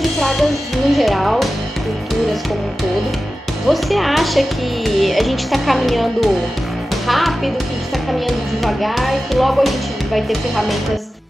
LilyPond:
<<
  \new Staff \with { instrumentName = "Picked electric bass" } { \clef bass \time 4/4 \key aes \dorian \tempo 4 = 87 aes,,4 aes,,8 aes,,8 aes,,8 aes,,8 ees,8 aes,,8 | aes,,4 aes,,8 aes,,8 aes,,8 aes,,8 ees,8 c,8 | bes,,4 bes,,8 bes,,8 bes,,8 bes,,8 f,,8 ees,8 | des,4 des,8 des,8 des,8 des,8 aes,,8 g,,8 | }
  \new DrumStaff \with { instrumentName = "Drums" } \drummode { \time 4/4 <cymc bd>8 bd8 <cymc bd>8 bd8 <cymc bd sn>8 bd8 <cymc bd>8 bd8 | <cymc bd>8 bd8 <cymc bd>8 bd8 <cymc bd sn>8 bd8 <cymc bd>8 bd8 | <cymc bd>8 bd8 <cymc bd>8 bd8 <cymc bd sn>8 bd8 <cymc bd>8 bd8 | <cymc bd>8 bd8 <cymc bd>8 bd8 <cymc bd sn>8 bd8 <cymc bd>8 sn16 tomfh16 | }
>>